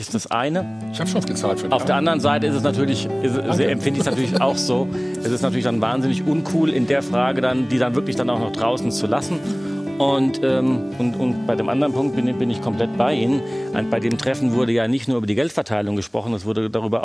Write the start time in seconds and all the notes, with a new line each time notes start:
0.59 A2
0.82 A3
1.03 F#3
1.24 D4
1.44 F#4
1.65 D4
1.84 F#3
2.04 A3
2.23 A2
2.44 E3
2.65 G3
2.87 C#4
3.09 G4
3.33 C#4
3.56 G3
3.82 E3
4.05 D3
4.27 F#3
4.49 D4
4.71 F#3
4.94 F#4
5.17 D4
5.39 F#3
5.62 D4
5.84 D3
6.06 F#3
6.27 D4
6.48 F#3
6.69 F#4
6.89 D4
7.09 F#3
7.29 D4
7.50 D3
7.71 D4
7.93 G3
8.15 E4
8.36 G4
8.56 E4
8.78 G3
9.00 D4
9.21 D3
9.43 G3
9.65 D4
9.87 E4
10.08 G4
10.28 E4
10.49 G3
10.71 D4
10.92 C#3
11.12 G3
11.32 A3
11.52 G4
11.72 A4
11.93 G4
12.13 A3
12.33 G3
12.53 C#3
12.73 A3
12.94 G3
13.12 G4
13.32 A4
13.51 G4
13.73 A3
13.92 G3
14.12 D3
14.33 D4
14.53 A3